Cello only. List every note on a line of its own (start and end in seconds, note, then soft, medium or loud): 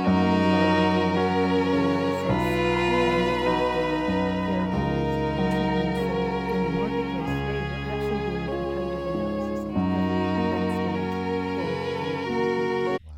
0.05 1.17 D#4 medium
1.16 2.28 C#4 medium
2.27 3.48 F4 medium
3.46 4.72 D#4 medium
4.73 6.01 D#4 medium
6.00 9.12 C#4 medium
9.76 10.97 D#4 medium
10.95 12.26 C#4 medium
12.28 12.98 F#4 medium